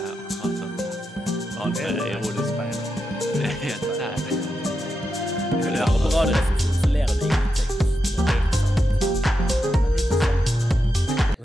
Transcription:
Already playing: F4 G4 G5 G6
0.06 A#3 D5, shaker
0.30 high conga, shaker
0.43 F3 A#3 G4, muted conga, shaker
0.55 A#4, shaker
0.78 C5, muted conga, high conga, shaker
0.91 shaker
1.03 shaker
1.16 high conga
1.26 F3 A#3 G4, muted conga, shaker
1.40 shaker
1.51 high conga, shaker
1.64 F3 A#3 G4, muted conga
1.75 D4 G#4 C5, shaker
1.88 D3 A#3 C4 G#4, high conga, shaker
1.99 D5, shaker
2.08 C5
2.13 muted conga
2.23 high conga, shaker
2.37 D3 A#3 C4 G#4 D5, shaker
2.48 muted conga, shaker
2.64 G#5
2.72 high conga, shaker
2.84 shaker
2.97 muted conga, shaker
3.11 high conga
3.21 A#4, shaker
3.34 D3 A#3 C4 G#4, muted conga, shaker
3.45 high conga, shaker
3.69 G3 D#4 F4 C5, shaker
3.82 A#4, muted conga, high conga, shaker
3.93 shaker
4.02 G4
4.17 muted conga, high conga, low conga, shaker
4.31 F3 C4 D#4 G4, shaker
4.42 shaker
4.65 D5 F5, muted conga, high conga, shaker
4.79 shaker
4.90 swell, shaker
5.03 muted conga, high conga
5.14 shaker
5.27 shaker
5.38 high conga, shaker
5.51 F3 C4 D#4 A#4, muted conga, low conga
5.62 G5, shaker
5.75 high conga, shaker
5.87 F1 D#3 G#3 G4 C5 G6, kick, crash, sub drop, shaker
6.11 F1, open hi-hat, shaker
6.24 C2 D#3 G#3 G4 C5, muted conga, shaker
6.35 kick, clap, shaker
6.59 F2, open hi-hat, shaker
6.72 shaker
6.83 kick, shaker
6.96 high conga
7.08 C2 G#4, open hi-hat, shaker
7.21 D#3 G#3 G4, shaker
7.32 kick, clap, shaker
7.45 muted conga
7.55 D#1, open hi-hat, shaker
7.69 G4, shaker
7.80 G1, kick, shaker
8.04 G1, open hi-hat, high conga, shaker
8.18 D2 F3 A#3 G4, muted conga, shaker
8.28 kick, clap, shaker
8.53 G2 C5, kick, open hi-hat, shaker
8.66 shaker
8.77 kick, shaker
8.90 muted conga
9.01 F3 A#3 G4, open hi-hat, high conga, shaker
9.14 F1, shaker
9.25 kick, clap, shaker
9.39 F3 A#3 G4
9.49 A#1 C5, open hi-hat, muted conga, shaker
9.63 D3 C4 G#4, shaker
9.74 A#1 A#4, kick, shaker
9.98 A#1, open hi-hat, shaker
10.11 F2 D3 C4 G#4 A#4, muted conga, shaker
10.22 kick, clap, shaker
10.46 A#2, open hi-hat, shaker
10.60 shaker
10.71 kick, shaker
10.84 high conga
10.95 F2 G4, open hi-hat, shaker
11.08 D3 C4 G#4, shaker
11.19 kick, clap, shaker

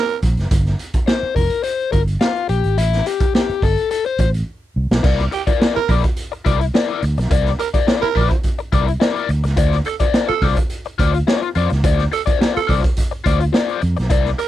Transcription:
Already playing: A#4
0.09 closed hi-hat
0.22 A#1, kick, closed hi-hat
0.37 F#1, snare, closed hi-hat
0.51 G1, kick, closed hi-hat
0.66 snare, closed hi-hat
0.79 closed hi-hat
0.94 muted fingered electric bass stroke, kick, closed hi-hat
1.07 C5, snare
1.23 muted fingered electric bass stroke
1.36 F1 A#4, kick, open hi-hat
1.50 closed hi-hat
1.63 C5, closed hi-hat
1.79 closed hi-hat
1.92 G1 A#4, kick, closed hi-hat
2.07 closed hi-hat
2.21 F4, snare
2.36 closed hi-hat
2.49 A#1 G4, closed hi-hat
2.64 G#1, closed hi-hat
2.78 A1 E4, closed hi-hat
2.93 snare, closed hi-hat
3.06 G4, closed hi-hat
3.20 muted fingered electric bass stroke, kick, closed hi-hat
3.35 G4, snare
3.49 muted fingered electric bass stroke, closed hi-hat
3.62 G1 A4, kick, open hi-hat
3.77 closed hi-hat
3.91 A4, closed hi-hat
4.05 C5, closed hi-hat
4.18 A1 C5, kick, closed hi-hat
4.34 closed hi-hat
4.76 C2
4.91 B1, snare
5.03 C2 E4 A#4 D5, kick, crash
5.19 snare, closed hi-hat
5.31 G4, muted overdriven electric guitar stroke, closed hi-hat
5.47 E4 A#4 D5, muted fingered electric bass stroke, kick, closed hi-hat
5.60 E4 A#4 D5, snare
5.75 A#4, muted overdriven electric guitar stroke, muted fingered electric bass stroke, closed hi-hat
5.89 A#1 E4 A#4 D5, kick, open hi-hat
6.04 muted overdriven electric guitar stroke, kick, closed hi-hat
6.17 closed hi-hat
6.32 muted overdriven electric guitar stroke, closed hi-hat
6.45 C2 E4 A#4 D5, kick, closed hi-hat
6.60 muted overdriven electric guitar stroke, closed hi-hat
6.74 E4 A#4 D5, snare
6.90 closed hi-hat
7.02 D2, muted overdriven electric guitar stroke, closed hi-hat
7.18 B1, muted overdriven electric guitar stroke, snare, closed hi-hat
7.31 C2 E4 A#4 D5, kick, closed hi-hat
7.46 snare, closed hi-hat
7.59 A#4, muted overdriven electric guitar stroke, closed hi-hat
7.74 E4 A#4 D5, muted fingered electric bass stroke, kick, closed hi-hat
7.87 E4 A#4 D5, snare
8.01 A#4, muted overdriven electric guitar stroke, muted fingered electric bass stroke, closed hi-hat
8.15 A#1 E4 A#4 D5, kick, open hi-hat
8.30 muted overdriven electric guitar stroke, kick, closed hi-hat
8.43 kick, closed hi-hat
8.58 muted overdriven electric guitar stroke, closed hi-hat
8.72 C2 E4 A#4 D5, kick, closed hi-hat
8.87 muted overdriven electric guitar stroke, closed hi-hat
9.00 E4 A#4 D5, snare
9.16 closed hi-hat
9.29 D2, muted overdriven electric guitar stroke, closed hi-hat
9.44 C#2, muted overdriven electric guitar stroke, snare, closed hi-hat
9.57 D2 F4 C5 D5, kick, closed hi-hat
9.72 snare, closed hi-hat
9.85 A4, muted overdriven electric guitar stroke, closed hi-hat
10.00 F4 C5 D5, muted fingered electric bass stroke, kick, closed hi-hat
10.13 F4 C5 D5, snare
10.28 A4, muted overdriven electric guitar stroke, muted fingered electric bass stroke, closed hi-hat
10.42 C2 F4 C5 D5, kick, open hi-hat
10.56 muted overdriven electric guitar stroke, kick, closed hi-hat
10.70 closed hi-hat
10.85 muted overdriven electric guitar stroke, closed hi-hat
10.98 D2 F4 C5 D5, kick, closed hi-hat
11.14 muted overdriven electric guitar stroke, closed hi-hat
11.27 F4 C5 D5, snare
11.42 muted overdriven electric guitar stroke, closed hi-hat
11.55 F2 F4 C5 D5, closed hi-hat
11.70 C#2, muted overdriven electric guitar stroke, snare, closed hi-hat
11.84 D2 F4 C5 D5, kick, closed hi-hat
11.99 snare, closed hi-hat
12.12 A4, muted overdriven electric guitar stroke, closed hi-hat
12.26 F4 C5 D5, muted fingered electric bass stroke, kick, closed hi-hat
12.40 F4 C5 D5, snare
12.54 A4, muted overdriven electric guitar stroke, muted fingered electric bass stroke, closed hi-hat
12.67 C2 F4 C5 D5, kick, open hi-hat
12.83 muted overdriven electric guitar stroke, kick, closed hi-hat
12.97 kick, closed hi-hat
13.11 muted overdriven electric guitar stroke, closed hi-hat
13.24 D2 F4 C5 D5, kick, closed hi-hat
13.40 muted overdriven electric guitar stroke, closed hi-hat
13.53 F4 C5 D5, snare
13.69 closed hi-hat
13.81 F2, muted overdriven electric guitar stroke, closed hi-hat
13.97 B1, muted overdriven electric guitar stroke, snare, closed hi-hat
14.10 C2 E4 A#4 D5, kick, closed hi-hat
14.25 snare, closed hi-hat
14.38 A#4, muted overdriven electric guitar stroke, closed hi-hat

